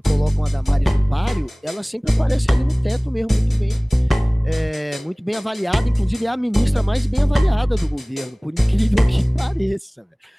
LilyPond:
<<
  \new Staff \with { instrumentName = "Fingered electric bass" } { \clef bass \time 4/4 \key g \lydian \tempo 4 = 74 g,,8. fis,,16 g,,8. r8. a,,8 b,,4 | a,,8. b,,16 a,,8. r4 r16 a,,8 r8 | g,,8. fis,,16 g,,8. r8. a,,8 b,,4 | }
  \new DrumStaff \with { instrumentName = "Drums" } \drummode { \time 4/4 hh16 hh16 hh16 hh16 <hh bd ss>8 <hh ss>16 hh16 hh8 hh16 hh16 <hh bd ss>16 hh16 hh8 | hh16 hh16 hh16 hh16 <hh bd ss>8 hh16 hh16 hh8 hh16 hh16 <hh bd ss>16 hh16 hh8 | hh16 hh16 hh16 hh16 <hh bd ss>8 hh16 hh16 hh8 hh16 hh16 <hh bd ss>16 hh16 hh8 | }
>>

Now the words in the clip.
colocam a Damares no páreo, ela sempre aparece ali no teto mesmo, muito bem é, muito bem avaliada, inclusive é a ministra mais bem avaliada do governo, por incrível que pareça.